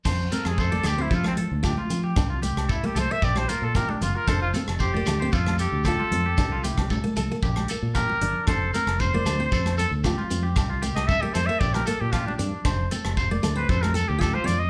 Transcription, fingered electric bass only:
\new Staff \with { instrumentName = "Fingered electric bass" } { \clef bass \time 4/4 \key f \major \tempo 4 = 114 f,8 r16 f,8. d,8 f8. d,8 r16 f8 | c,8. c,8 r16 c,16 r16 bes,,8 r16 bes,8 r16 ges,,16 r16 | f,,8 r16 f,,8. d,8 f,8. d,8 r16 f,8 | c,8. c,8 r16 c,16 r16 bes,,8 r16 bes,8 r16 g,,16 r16 |
f,,8 r16 f,,8. d,8 f,8. d,8 r16 f,8 | c,8. c,8 r16 f,16 r16 bes,,8 r16 bes,8 r16 g,16 r16 | f,,8 r16 f,,8. d,8 f,8. d,8 r16 f,8 | }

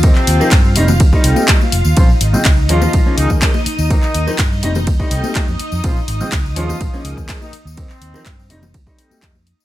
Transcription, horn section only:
\new Staff \with { instrumentName = "Horn section" } { \time 4/4 \key ees \mixolydian \tempo 4 = 124 <c c'>4. r2 r8 | <f f'>16 r4 r16 <f f'>4 <ees ees'>16 r4 r16 | <ees ees'>4 r2. | <f f'>16 r4 r16 <f f'>4 r8. <ees ees'>16 r8 |
c'4. r2 r8 | }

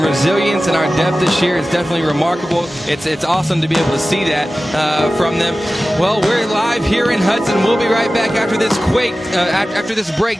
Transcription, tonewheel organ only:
<<
  \new Staff \with { instrumentName = "Tonewheel organ" } { \time 6/8 \key cis \mixolydian \tempo 4. = 48 << { cis''4 dis''8 cis''4 r8 | r2. | r4. gis'4. | bis'4 ais'8 dis''4. | } \\ { <fis' gis'>4. <eis' gis'>4. | r2. | r4. <cis' e'>4. | <dis' gis'>4. r4. | } >> }
  \new Staff \with { instrumentName = "Tonewheel organ" } { \time 6/8 \key cis \mixolydian <fis b dis'>4. <eis b dis'>4. | r4. <eis b dis'>4. | <e gis ais dis''>2. | <fis ais bis eis''>4. <fis b dis'>4. | }
>>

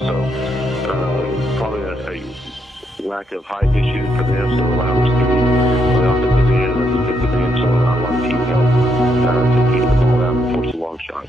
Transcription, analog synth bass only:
\new Staff \with { instrumentName = "Analog synth bass" } { \clef bass \time 4/4 \key b \phrygian \tempo 4 = 67 c8 c8 c8 c8 r2 | b,8 b,8 b8 b,8 b8 b,8 b,8 b8 | b,8 b,8 b8 b,8 b8 b,8 b,8 b8 | }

